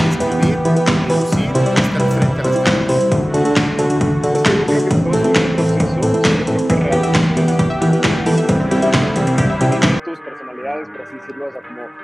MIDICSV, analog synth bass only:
0, 0, Header, 1, 2, 480
1, 0, Start_track
1, 0, Tempo, 447761
1, 1419, Time_signature, 4, 2, 24, 8
1, 10717, End_track
2, 0, Start_track
2, 0, Title_t, "Analog synth bass"
2, 0, Program_c, 0, 38
2, 219, Note_on_c, 0, 40, 103
2, 321, Note_off_c, 0, 40, 0
2, 339, Note_on_c, 0, 40, 111
2, 441, Note_off_c, 0, 40, 0
2, 457, Note_on_c, 0, 40, 114
2, 560, Note_off_c, 0, 40, 0
2, 699, Note_on_c, 0, 52, 96
2, 801, Note_off_c, 0, 52, 0
2, 939, Note_on_c, 0, 40, 104
2, 1041, Note_off_c, 0, 40, 0
2, 1177, Note_on_c, 0, 52, 99
2, 1280, Note_off_c, 0, 52, 0
2, 1420, Note_on_c, 0, 36, 110
2, 1521, Note_off_c, 0, 36, 0
2, 1660, Note_on_c, 0, 36, 110
2, 1762, Note_off_c, 0, 36, 0
2, 1902, Note_on_c, 0, 36, 107
2, 2003, Note_off_c, 0, 36, 0
2, 2138, Note_on_c, 0, 36, 103
2, 2241, Note_off_c, 0, 36, 0
2, 2258, Note_on_c, 0, 36, 99
2, 2361, Note_off_c, 0, 36, 0
2, 2379, Note_on_c, 0, 36, 118
2, 2481, Note_off_c, 0, 36, 0
2, 2619, Note_on_c, 0, 48, 98
2, 2721, Note_off_c, 0, 48, 0
2, 2860, Note_on_c, 0, 36, 111
2, 2962, Note_off_c, 0, 36, 0
2, 3098, Note_on_c, 0, 36, 99
2, 3200, Note_off_c, 0, 36, 0
2, 3341, Note_on_c, 0, 38, 114
2, 3442, Note_off_c, 0, 38, 0
2, 3578, Note_on_c, 0, 38, 99
2, 3681, Note_off_c, 0, 38, 0
2, 3821, Note_on_c, 0, 38, 110
2, 3922, Note_off_c, 0, 38, 0
2, 4060, Note_on_c, 0, 38, 103
2, 4162, Note_off_c, 0, 38, 0
2, 4181, Note_on_c, 0, 38, 105
2, 4282, Note_off_c, 0, 38, 0
2, 4298, Note_on_c, 0, 38, 113
2, 4401, Note_off_c, 0, 38, 0
2, 4539, Note_on_c, 0, 50, 105
2, 4641, Note_off_c, 0, 50, 0
2, 4781, Note_on_c, 0, 38, 113
2, 4883, Note_off_c, 0, 38, 0
2, 5019, Note_on_c, 0, 50, 103
2, 5121, Note_off_c, 0, 50, 0
2, 5260, Note_on_c, 0, 33, 117
2, 5362, Note_off_c, 0, 33, 0
2, 5500, Note_on_c, 0, 33, 103
2, 5602, Note_off_c, 0, 33, 0
2, 5742, Note_on_c, 0, 33, 111
2, 5843, Note_off_c, 0, 33, 0
2, 5979, Note_on_c, 0, 33, 102
2, 6081, Note_off_c, 0, 33, 0
2, 6098, Note_on_c, 0, 33, 105
2, 6201, Note_off_c, 0, 33, 0
2, 6218, Note_on_c, 0, 33, 112
2, 6321, Note_off_c, 0, 33, 0
2, 6456, Note_on_c, 0, 45, 108
2, 6560, Note_off_c, 0, 45, 0
2, 6700, Note_on_c, 0, 33, 113
2, 6802, Note_off_c, 0, 33, 0
2, 6939, Note_on_c, 0, 33, 103
2, 7041, Note_off_c, 0, 33, 0
2, 7179, Note_on_c, 0, 40, 114
2, 7281, Note_off_c, 0, 40, 0
2, 7419, Note_on_c, 0, 40, 108
2, 7521, Note_off_c, 0, 40, 0
2, 7661, Note_on_c, 0, 40, 108
2, 7763, Note_off_c, 0, 40, 0
2, 7898, Note_on_c, 0, 40, 107
2, 8000, Note_off_c, 0, 40, 0
2, 8017, Note_on_c, 0, 40, 107
2, 8120, Note_off_c, 0, 40, 0
2, 8138, Note_on_c, 0, 40, 120
2, 8241, Note_off_c, 0, 40, 0
2, 8378, Note_on_c, 0, 52, 101
2, 8480, Note_off_c, 0, 52, 0
2, 8621, Note_on_c, 0, 40, 104
2, 8722, Note_off_c, 0, 40, 0
2, 8859, Note_on_c, 0, 52, 98
2, 8961, Note_off_c, 0, 52, 0
2, 9099, Note_on_c, 0, 36, 109
2, 9201, Note_off_c, 0, 36, 0
2, 9338, Note_on_c, 0, 36, 108
2, 9441, Note_off_c, 0, 36, 0
2, 9581, Note_on_c, 0, 36, 108
2, 9683, Note_off_c, 0, 36, 0
2, 9820, Note_on_c, 0, 36, 104
2, 9922, Note_off_c, 0, 36, 0
2, 9939, Note_on_c, 0, 36, 99
2, 10041, Note_off_c, 0, 36, 0
2, 10058, Note_on_c, 0, 36, 117
2, 10161, Note_off_c, 0, 36, 0
2, 10298, Note_on_c, 0, 48, 101
2, 10401, Note_off_c, 0, 48, 0
2, 10540, Note_on_c, 0, 36, 116
2, 10642, Note_off_c, 0, 36, 0
2, 10717, End_track
0, 0, End_of_file